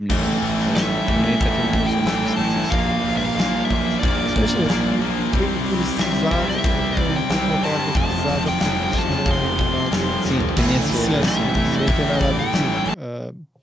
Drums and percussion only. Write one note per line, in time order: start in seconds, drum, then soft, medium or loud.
0.10 kick loud
0.10 crash loud
0.43 open hi-hat medium
0.60 snare soft
0.76 snare loud
0.76 open hi-hat medium
1.08 kick medium
1.08 open hi-hat medium
1.40 kick loud
1.40 open hi-hat medium
1.73 kick medium
1.73 open hi-hat medium
2.06 snare loud
2.06 open hi-hat medium
2.38 open hi-hat medium
2.72 kick loud
2.72 open hi-hat medium
3.05 open hi-hat medium
3.39 snare loud
3.39 open hi-hat medium
3.70 kick medium
3.70 open hi-hat medium
3.89 snare soft
4.03 kick loud
4.03 open hi-hat loud
4.36 kick medium
4.36 open hi-hat medium
4.69 snare loud
4.69 open hi-hat medium
5.01 open hi-hat medium
5.33 kick loud
5.33 open hi-hat medium
5.66 open hi-hat medium
5.84 snare soft
5.98 snare loud
5.98 open hi-hat medium
6.31 kick medium
6.31 open hi-hat medium
6.49 snare soft
6.64 kick loud
6.64 open hi-hat medium
6.97 kick medium
6.97 open hi-hat medium
7.29 snare loud
7.29 open hi-hat medium
7.63 open hi-hat medium
7.95 kick loud
7.95 open hi-hat medium
8.28 open hi-hat medium
8.45 snare soft
8.60 snare loud
8.60 open hi-hat medium
8.93 kick medium
8.93 open hi-hat medium
9.11 snare soft
9.26 kick loud
9.26 open hi-hat medium
9.59 kick medium
9.59 open hi-hat medium
9.92 snare loud
9.92 open hi-hat medium
10.25 snare medium
10.40 floor tom loud
10.57 kick loud
10.57 crash loud
10.89 open hi-hat medium
11.07 snare soft
11.22 snare loud
11.22 open hi-hat loud
11.54 kick medium
11.54 open hi-hat medium
11.87 kick loud
11.87 open hi-hat loud
12.20 kick medium
12.20 open hi-hat medium
12.53 snare loud
12.53 open hi-hat medium
12.86 open hi-hat medium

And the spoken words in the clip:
melhor. Uh, também afeta no sono, tu sentes isso? Uh, seja, Imagina, o precisar é, é um pouco uma palavra pesada porque isto não é nada sim, dependência, viciante, assim, é isso. nem é. tem nada aditivo. Ah,